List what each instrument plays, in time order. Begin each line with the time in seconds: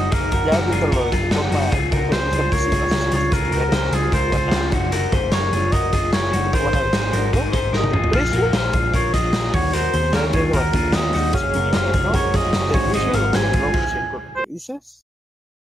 Already playing: clean electric guitar D#4 F#4
0.11 picked electric bass F#1, clean electric guitar D#4 G#4, oboe A#4, kick, closed hi-hat
0.32 picked electric bass F#1, clean electric guitar F#4 A#4, kick, closed hi-hat
0.52 picked electric bass F#1, clean electric guitar D#4 F#4, snare, closed hi-hat
0.71 picked electric bass F#1, clean electric guitar F4 G#4, closed hi-hat
0.92 picked electric bass F#1, clean electric guitar F#4 A#4, kick, closed hi-hat
1.12 picked electric bass F#1, clean electric guitar F4 G#4, kick, snare, closed hi-hat
1.31 picked electric bass F#1, clean electric guitar D#4 F#4, snare, closed hi-hat
1.51 picked electric bass F#1, clean electric guitar D#4 F#4, open hi-hat
1.72 picked electric bass C#2, clean electric guitar F4 G#4, kick, closed hi-hat
1.92 picked electric bass C#2, clean electric guitar F#4 A#4, kick, closed hi-hat
2.11 picked electric bass C#2, clean electric guitar G#4 C5, oboe C5, snare, closed hi-hat
2.31 picked electric bass C#2, clean electric guitar F4 G#4, closed hi-hat
2.52 picked electric bass C#2, clean electric guitar F4 A#4, oboe C#5, kick, closed hi-hat
2.72 picked electric bass C#2, clean electric guitar F4 G#4, kick, snare, closed hi-hat
2.91 picked electric bass C#2, snare, closed hi-hat
3.12 picked electric bass C#2, clean electric guitar C#4 F4, oboe C#5, closed hi-hat
3.32 picked electric bass C#2, clean electric guitar F4 G#4, oboe A#4, kick, closed hi-hat
3.51 picked electric bass C#2, clean electric guitar F#4 A#4, closed hi-hat
3.72 picked electric bass C#2, clean electric guitar G#4 C5, snare, closed hi-hat
3.91 picked electric bass C#2, clean electric guitar F4 G#4, oboe G#4, closed hi-hat
4.12 picked electric bass C#2, clean electric guitar F4 A#4, oboe C5, kick, closed hi-hat
4.32 picked electric bass C#2, clean electric guitar F4 G#4, kick, closed hi-hat
4.51 picked electric bass C#2, clean electric guitar C#4 F4, snare, closed hi-hat
4.72 picked electric bass F#1, clean electric guitar D#4 F#4, kick, closed hi-hat
4.92 clean electric guitar F#4 A#4, closed hi-hat
5.12 picked electric bass F#1, clean electric guitar G#4 C5, kick, closed hi-hat
5.32 picked electric bass F#1, clean electric guitar A#4 C#5, oboe C#5, snare, closed hi-hat
5.52 picked electric bass F#1, clean electric guitar F4 G#4, closed hi-hat
5.72 picked electric bass F#1, clean electric guitar F#4 A#4, oboe D#5, kick, closed hi-hat
5.93 picked electric bass F#1, clean electric guitar F4 G#4, kick, closed hi-hat
6.13 picked electric bass F#1, oboe C#5, snare, closed hi-hat
6.33 picked electric bass F#1, clean electric guitar D#4 F#4, closed hi-hat
6.53 picked electric bass G#1, clean electric guitar D#4 A#4, oboe C5, kick, closed hi-hat
6.73 picked electric bass G#1, clean electric guitar G#4 C5, kick, closed hi-hat
6.93 picked electric bass G#1, clean electric guitar D#4 G#4, snare, closed hi-hat
7.13 picked electric bass G#1, clean electric guitar F#4 A#4, closed hi-hat
7.33 picked electric bass G#1, clean electric guitar D#4 G#4, kick, closed hi-hat
7.52 picked electric bass G#1, clean electric guitar G#4 C5, kick, closed hi-hat
7.73 picked electric bass G#1, clean electric guitar D#4 A#4, oboe D#5, snare
7.83 high tom
7.93 picked electric bass G#1, clean electric guitar F4 G#4, mid tom
8.04 floor tom
8.13 picked electric bass A#1, clean electric guitar F4 G#4, oboe F5, kick, crash
8.33 picked electric bass A#1, clean electric guitar F#4 A#4, closed hi-hat
8.53 picked electric bass A#1, clean electric guitar G#4 C5, oboe F5, snare, closed hi-hat
8.73 picked electric bass A#1, clean electric guitar F4 G#4, kick, closed hi-hat
8.94 picked electric bass A#1, clean electric guitar F4 A#4, oboe C#5, kick, closed hi-hat
9.13 picked electric bass A#1, clean electric guitar F4 G#4, oboe D#5, kick, snare, closed hi-hat
9.33 picked electric bass A#1, snare, closed hi-hat
9.54 picked electric bass D#2, clean electric guitar D#4 F#4, oboe C#5, kick, open hi-hat
9.73 clean electric guitar F#4 A#4, oboe C5, closed hi-hat
9.93 picked electric bass D#2, clean electric guitar G#4 C5, closed hi-hat
10.13 picked electric bass D#2, clean electric guitar A#4 C#5, oboe A#4, snare, closed hi-hat
10.33 picked electric bass D#2, clean electric guitar F4 G#4, oboe C#5, kick, closed hi-hat
10.53 picked electric bass D#2, clean electric guitar F#4 A#4, oboe A#4, kick, closed hi-hat
10.73 picked electric bass D#2, clean electric guitar F4 G#4, kick, closed hi-hat
10.92 picked electric bass D#2, clean electric guitar C#4 F4, oboe D#5, snare, closed hi-hat
11.13 picked electric bass D#2, clean electric guitar D#4 F#4, open hi-hat
11.33 picked electric bass F#1, string section C#3 F#3 G#3, clean electric guitar C#4 G#4, synth keys F#4 G#4 C#5, oboe F5, kick, closed hi-hat
11.54 picked electric bass F#1, clean electric guitar F#4 A#4, closed hi-hat
11.73 picked electric bass F#1, synth keys F#4 G#4 C5, clean electric guitar G#4 C5, oboe F5, snare, closed hi-hat
11.94 picked electric bass F#1, clean electric guitar F4 G#4, kick, closed hi-hat
12.13 picked electric bass F#1, synth keys F#4 G#4 C#5, clean electric guitar F#4 A#4, oboe C#5, kick, closed hi-hat
12.33 picked electric bass F#1, clean electric guitar F4 G#4, synth keys F#4 G#4 C#5, oboe D#5, kick, snare, closed hi-hat
12.53 picked electric bass F#1, synth keys F#4 G#4 C#5, snare, closed hi-hat
12.73 picked electric bass G#1, string section C3, clean electric guitar D#4 F#4, synth keys F#4 G#4 C5, oboe C#5, kick, open hi-hat
12.94 clean electric guitar D#4 G#4, oboe D#5, closed hi-hat
13.13 picked electric bass G#1, clean electric guitar F#4 A#4, oboe F5, closed hi-hat
13.33 picked electric bass G#1, synth keys F#4 G#4 C5, clean electric guitar G#4 C5, oboe G#5, snare, closed hi-hat
13.53 picked electric bass G#1, clean electric guitar F4 G#4, kick, closed hi-hat
13.74 kick, crash
14.36 oboe C5